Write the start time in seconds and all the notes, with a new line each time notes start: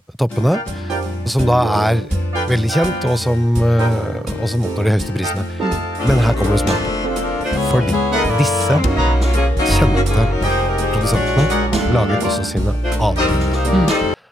0.29 A#2 G3 D4 F4, open hi-hat
0.52 A#4 D5 F5 G5
0.65 F2 A#2 G3 D4 F4, closed hi-hat
0.88 D4 F4 G4 A#4 C5 D5 F5 G5, open hi-hat
1.02 A#2 G3 D4 F4, open hi-hat
1.37 F2 A#2 G3 D4 F4, cross-stick, closed hi-hat
1.62 D4 F4 A4 B4
1.73 G2 F3 B3 D4 F4 A4 B4, open hi-hat
2.10 F2 G2 F3 B3 D4, closed hi-hat
2.33 D4 F4 A4 B4 D5 F5 G5, open hi-hat
2.48 G2 F3 B3 D4, open hi-hat
2.70 B4 D5 F5 G5
2.82 F2 G2 F3 B3 D4, cross-stick, closed hi-hat
3.07 open hi-hat
3.20 C3 A#3 D#4 G4, open hi-hat
3.55 F2 C3 A#3 D#4 G4, closed hi-hat
3.78 D4 D#4 G4 A#4 C5 D#5 G5, open hi-hat
3.91 C3 A#3 D#4 G4, open hi-hat
4.27 F2 C3 A#3 D#4 G4, cross-stick, closed hi-hat
4.50 open hi-hat
4.62 F3 A3 C4 D#4 G4 A4, open hi-hat
4.98 F2 F3 A3 D#4 G4, closed hi-hat
5.23 A4 D#5 F5 G5, open hi-hat
5.34 F3 A3 D#4 G4, open hi-hat
5.59 C4 D#4 G4 A4 D#5 F5 A5
5.70 F2 F3 A3 D#4 G4, cross-stick, closed hi-hat
5.95 A3 C4 D4 F4, open hi-hat
6.06 A#1 A#3 D4 A4 C5, open hi-hat
6.32 D#3 A3 C4 G4
6.42 F3 A#3 C4 D4 A4 A#4 C5, closed hi-hat
6.67 A1 A3 C4 D4 F4 A#4 C5 D5 A5, snare, ride
6.80 F1 A#3 D4 A4 C5
7.04 F3 C4 D4 F4 A4
7.16 A#3 C4 D4 A4 A#4 C5, cross-stick, closed hi-hat
7.20 F3
7.39 A3 D4 F4 C5, muted upright bass stroke, open hi-hat
7.51 C#2 C#3 G#3 B3 E4, open hi-hat
7.56 B3 E4 G#4 C#5
7.77 G#3 C#4 E4 B4
7.88 C#3 G#3 B3 E4 G#4 C#5, closed hi-hat
8.11 A#3 B3 D4 E4 G#4 A4 A#4 D5 D#5 E5 F#5, open hi-hat
8.24 F#2 E3 A#3 D4 E4 A4 D5, open hi-hat
8.60 F#2 E3 A#3 D4, cross-stick, closed hi-hat
8.76 C4
8.84 F#3 A#3 C#4 D#4 F#4, kick, ride
8.96 B1 B2 D#3 A#3 C#4 B4 C#5 D#5 A#5
9.21 F#3 A#3 C#4 F4, snare
9.32 B2 D#3 F3 A#3 C#4 G#4, closed hi-hat
9.57 F#3 A#3 C#4 D#4, muted upright bass stroke, kick, open hi-hat
9.69 F#1 B2 D#3 A#3 C#4 B4 C#5 D#5 A#5, open hi-hat
9.92 D#3 A#3 C#4 D#4 F#4
10.04 B2 D#3 F3 A#3 C#4 G#4, cross-stick, closed hi-hat
10.30 F#3 C#4 D#4 A#4
10.41 F1 F3 G#3 A#3 D#4 G4 G#4 A#4 C5 D#5 G5, open hi-hat
10.66 G#3 D#4 G4 A#4
10.77 F3 G#3 A#3 D#4 G4 G#4 C5, closed hi-hat
11.00 A#3 D#4 G4 D5, open hi-hat
11.13 A#1 A#2 F#3 G#3 D4 F#4 C#5, open hi-hat
11.26 snare
11.37 snare
11.49 A#2 F#3 G#3 D4 G#4 A#4 D5 F#5, cross-stick, closed hi-hat
11.72 E2 G3 A3 D4 F4 A4, snare, ride
11.85 D#2 D#3 A3 D4 G4
12.08 G3 D4 F4 G4 A4 A#4 D5 F5
12.20 D#3 G3 A3 A#3 D4 F4 G4 D5, closed hi-hat
12.56 A#1 D#3 A3 D4 G4, open hi-hat
12.82 A3 D4 F4 C5
12.91 D#3 A3 D4 G4, cross-stick, closed hi-hat
13.16 G3 C4 D#4 G4 A#4 C5 D#5, open hi-hat
13.28 C2 C3 G3 A#3 D#4, open hi-hat
13.40 snare
13.52 A#3 D#4 G4 C5, snare
13.64 C3 G3 A#3 D4 D#4 G4 D5, closed hi-hat
13.88 G3 C4 D#4 G4 A4 D5 D#5, muted upright bass stroke, snare, ride
14.01 F2 D#3 A3 D4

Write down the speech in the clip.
toppene, som da er veldig kjent, og som, eh, og som oppnår de høyeste prisene. Mm. Men her kommer det smarte. Fordi disse kjente produsentene lager også sine annenviner. Mm.